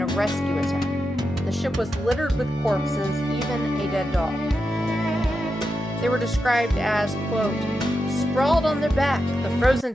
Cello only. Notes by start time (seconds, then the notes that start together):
0.08 C#4
1.18 A#3
2.69 C#4
3.06 D4
3.42 D4
3.79 C#4
4.17 D4
4.53 E4
7.08 G3
7.45 A3
7.82 B3
8.55 A3
8.92 A#3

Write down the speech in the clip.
a rescue attempt. The ship was littered with corpses, even a dead dog. Aww. They were described as, quote, sprawled on their back, the frozen